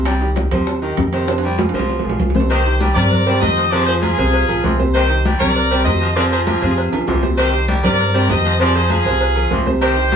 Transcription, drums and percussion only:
0.05 high bongo medium
0.05 high conga soft
0.05 high timbale medium
0.05 maracas medium
0.21 high bongo soft
0.21 high conga soft
0.21 maracas medium
0.35 high bongo medium
0.35 high conga medium
0.35 high timbale medium
0.35 low timbale medium
0.35 maracas medium
0.51 high bongo soft
0.51 high conga soft
0.51 low conga medium
0.51 high timbale medium
0.51 maracas soft
0.67 high bongo medium
0.67 high conga soft
0.67 maracas medium
0.82 high bongo soft
0.82 high conga soft
0.82 maracas medium
0.97 high bongo soft
0.97 low bongo medium
0.97 high conga medium
0.97 high timbale medium
0.97 low timbale medium
0.97 maracas medium
1.12 high conga soft
1.12 high timbale medium
1.12 maracas soft
1.28 high bongo medium
1.28 high conga soft
1.28 high timbale medium
1.28 maracas medium
1.38 high timbale medium
1.43 high bongo soft
1.43 high conga soft
1.43 maracas medium
1.58 high bongo medium
1.58 high conga medium
1.58 low timbale medium
1.58 maracas medium
1.69 high timbale medium
1.73 high bongo medium
1.73 high conga soft
1.73 maracas soft
1.79 low timbale medium
1.89 high bongo medium
1.89 high conga soft
1.89 maracas medium
1.99 low timbale medium
2.05 high conga soft
2.10 low timbale loud
2.19 high conga medium
2.19 low timbale medium
2.19 maracas medium
2.30 low timbale medium
2.35 low bongo medium
2.35 high conga medium
2.35 maracas soft
2.40 low timbale medium
2.50 cowbell loud
2.50 high conga soft
2.50 low agogo loud
2.50 maracas medium
2.65 high conga soft
2.80 cowbell medium
2.80 high conga medium
2.80 low timbale medium
2.80 low agogo medium
2.80 maracas medium
2.96 cowbell medium
2.96 high conga soft
2.96 low conga medium
2.96 low agogo loud
2.96 maracas soft
3.11 cowbell loud
3.11 high conga soft
3.11 low conga medium
3.11 maracas medium
3.27 low agogo medium
3.27 maracas medium
3.41 cowbell medium
3.41 high conga medium
3.41 low timbale medium
3.41 low agogo loud
3.41 maracas medium
3.57 cowbell medium
3.57 high conga soft
3.57 maracas soft
3.72 cowbell loud
3.72 high conga soft
3.72 low agogo medium
3.72 maracas medium
3.88 high conga soft
3.88 low agogo medium
4.03 cowbell medium
4.03 high conga loud
4.03 low timbale medium
4.03 low agogo loud
4.03 maracas medium
4.18 cowbell medium
4.18 high conga soft
4.18 maracas soft
4.33 cowbell loud
4.33 high conga soft
4.33 low agogo medium
4.33 maracas medium
4.49 high conga soft
4.49 low agogo loud
4.63 cowbell medium
4.63 high conga medium
4.63 low timbale medium
4.63 maracas medium
4.79 high conga medium
4.79 maracas soft
4.94 cowbell loud
4.94 low agogo loud
4.94 maracas medium
5.10 high conga soft
5.10 maracas medium
5.25 cowbell medium
5.25 high conga loud
5.25 low timbale medium
5.25 low agogo medium
5.25 maracas medium
5.40 cowbell medium
5.40 high conga soft
5.40 low conga medium
5.40 low agogo loud
5.40 maracas soft
5.55 cowbell loud
5.55 high conga soft
5.55 maracas medium
5.71 high conga soft
5.71 low agogo medium
5.86 cowbell medium
5.86 high conga medium
5.86 low timbale medium
5.86 low agogo loud
5.86 maracas medium
6.01 cowbell medium
6.01 high conga soft
6.01 maracas soft
6.16 cowbell loud
6.16 high conga soft
6.16 low agogo medium
6.16 maracas medium
6.32 high conga soft
6.32 low agogo medium
6.47 cowbell medium
6.47 high conga loud
6.47 low timbale medium
6.47 low agogo loud
6.47 maracas medium
6.62 cowbell medium
6.62 high conga soft
6.62 maracas soft
6.77 cowbell loud
6.77 high conga soft
6.77 low agogo medium
6.77 maracas medium
6.93 high conga soft
6.93 high timbale medium
6.93 low agogo loud
6.93 maracas medium
7.07 cowbell medium
7.07 high conga medium
7.07 low timbale medium
7.07 maracas medium
7.22 high conga medium
7.22 low timbale medium
7.22 maracas soft
7.38 cowbell loud
7.38 low agogo loud
7.38 maracas medium
7.53 high conga soft
7.53 maracas medium
7.68 cowbell medium
7.68 high conga loud
7.68 low timbale medium
7.68 low agogo medium
7.68 maracas medium
7.83 cowbell medium
7.83 high conga soft
7.83 low conga medium
7.83 low agogo loud
7.83 maracas soft
7.99 cowbell loud
7.99 high conga soft
7.99 maracas medium
8.14 high conga soft
8.14 low agogo medium
8.29 cowbell medium
8.29 high conga medium
8.29 low timbale medium
8.29 low agogo loud
8.29 maracas medium
8.44 cowbell medium
8.44 high conga soft
8.44 maracas soft
8.59 cowbell loud
8.59 high conga soft
8.59 low agogo medium
8.59 maracas medium
8.75 high conga soft
8.75 low agogo medium
8.75 maracas medium
8.90 cowbell medium
8.90 high conga medium
8.90 low timbale medium
8.90 low agogo loud
8.90 maracas medium
9.05 cowbell medium
9.05 high conga soft
9.05 maracas soft
9.20 cowbell loud
9.20 high conga soft
9.20 low agogo medium
9.20 maracas medium
9.36 high conga soft
9.36 low agogo loud
9.51 cowbell medium
9.51 high conga medium
9.51 low timbale medium
9.51 maracas medium
9.66 high conga medium
9.66 maracas soft
9.81 cowbell loud
9.81 high conga soft
9.81 low agogo loud
9.81 maracas medium
9.97 high conga soft
9.97 maracas medium
10.11 maracas medium

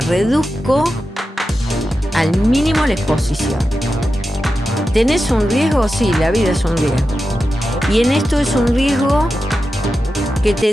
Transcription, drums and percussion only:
0.01 open hi-hat loud
0.43 open hi-hat loud
0.86 open hi-hat loud
1.18 clap medium
1.39 clap medium
1.49 kick loud
1.49 closed hi-hat loud
1.49 crash loud
1.60 closed hi-hat medium
1.70 open hi-hat loud
1.81 closed hi-hat medium
1.91 kick loud
1.91 closed hi-hat loud
2.02 closed hi-hat medium
2.12 open hi-hat medium
2.23 closed hi-hat medium
2.34 kick loud
2.34 closed hi-hat medium
2.44 closed hi-hat medium
2.55 open hi-hat loud
2.66 closed hi-hat medium
2.76 kick loud
2.76 clap loud
2.76 closed hi-hat medium
2.87 closed hi-hat medium
2.97 open hi-hat loud
3.08 closed hi-hat medium
3.18 kick loud
3.18 closed hi-hat loud
3.29 closed hi-hat medium
3.39 open hi-hat loud
3.50 closed hi-hat medium
3.60 kick loud
3.60 closed hi-hat loud
3.71 closed hi-hat medium
3.82 open hi-hat loud
3.92 closed hi-hat medium
4.03 kick loud
4.03 closed hi-hat loud
4.14 closed hi-hat medium
4.24 open hi-hat loud
4.35 closed hi-hat medium
4.45 kick loud
4.45 clap loud
4.45 closed hi-hat loud
4.56 closed hi-hat medium
4.66 open hi-hat loud
4.77 closed hi-hat medium
4.87 kick loud
4.87 closed hi-hat medium
4.98 closed hi-hat medium
5.08 open hi-hat loud
5.19 closed hi-hat medium
5.29 kick loud
5.29 closed hi-hat loud
5.40 closed hi-hat medium
5.50 open hi-hat loud
5.61 closed hi-hat medium
5.71 kick loud
5.71 closed hi-hat loud
5.82 closed hi-hat medium
5.93 open hi-hat loud
6.04 closed hi-hat medium
6.14 kick loud
6.14 clap loud
6.14 closed hi-hat medium
6.25 closed hi-hat medium
6.35 open hi-hat loud
6.46 closed hi-hat medium
6.56 kick loud
6.56 closed hi-hat medium
6.67 closed hi-hat medium
6.77 open hi-hat loud
6.88 closed hi-hat medium
6.98 kick loud
6.98 closed hi-hat medium
7.09 closed hi-hat medium
7.19 open hi-hat loud
7.30 closed hi-hat medium
7.41 kick loud
7.41 closed hi-hat medium
7.51 closed hi-hat medium
7.62 open hi-hat loud
7.72 closed hi-hat medium
7.83 kick loud
7.83 clap loud
7.83 closed hi-hat medium
7.94 closed hi-hat medium
8.04 open hi-hat loud
8.15 closed hi-hat medium
8.25 kick loud
8.25 closed hi-hat medium
8.36 closed hi-hat medium
8.46 open hi-hat loud
8.57 closed hi-hat medium
8.67 kick loud
8.67 closed hi-hat medium
8.78 closed hi-hat medium
8.89 open hi-hat loud
8.99 closed hi-hat medium
9.10 kick loud
9.10 closed hi-hat medium
9.20 closed hi-hat medium
9.31 open hi-hat loud
9.41 closed hi-hat medium
9.52 kick loud
9.52 clap loud
9.52 closed hi-hat medium
9.63 closed hi-hat medium
9.73 open hi-hat loud
9.84 closed hi-hat medium
9.94 kick loud
9.94 closed hi-hat medium
10.05 closed hi-hat soft
10.15 open hi-hat loud
10.26 closed hi-hat medium
10.36 kick loud
10.36 closed hi-hat medium
10.47 closed hi-hat medium
10.57 open hi-hat medium

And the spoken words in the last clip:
reduzco al mínimo la exposición. ¿Tenés un riesgo? Sí, la vida es un riesgo. Mm. Y en esto es un riesgo que te